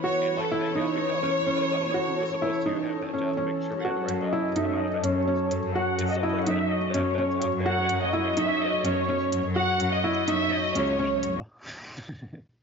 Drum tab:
HH |--------|--------|-x-x-x-x|-x-x-x-x|

HH |-x-x-x-x|-x-x-x-x|